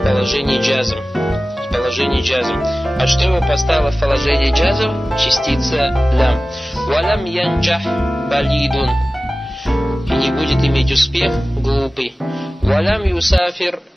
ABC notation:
X:1
M:4/4
L:1/8
Q:"Swing" 1/4=143
K:C
V:1 name="Upright piano"
d z c2 ^c2 _e c | d z2 [DGAd] [Ee] [Fcdf]3 | [Gg] [FBdf] z [DABd] [E^GBe] [Gde^g]3 | [Acea] [Gceg] z [Ff] [Gceg] [Acea]3 |
[Bb] [Adfa] z6 | e g a ^f g2 z2 | z8 | z8 |]
V:2 name="Upright piano"
[F,A,_B,G]2 [F,A,B,G] z2 [E,^G,^A,^F] z2 | z [D,G,A,F] z [D,G,A,F] z4 | z6 [D,^G,B,E]2 | z2 [C,A,B,G] z2 [C,A,B,D] z2 |
z3 [E,A,B,F] z [A,B,EF]3 | z6 [G,_B,^CA] z | [F,CEG]2 [F,CEA] z2 [_E,_B,_CF] z2 | z2 [E,B,CDG] z4 z |]
V:3 name="Upright bass" clef=bass
G,, z A,,2 ^F,,2 ^G,,2 | F,,2 E,,2 D,,2 C,,2 | B,,,2 A,,,2 B,,,2 ^G,,,2 | A,,, z B,,,2 C,,2 E,,2 |
D,,2 A,,2 G,,2 D,,2 | C,,2 B,,, z A,,, z _B,,,2 | D,,2 C,,2 _D,,2 _B,,,2 | z4 G,, F,, E,, D,, |]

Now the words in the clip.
положении джазм. Положении джазм. А что его поставило в положение джазм? Частица лям. Валям янджах балидун. И не будет иметь успех глупый. Валям юсафир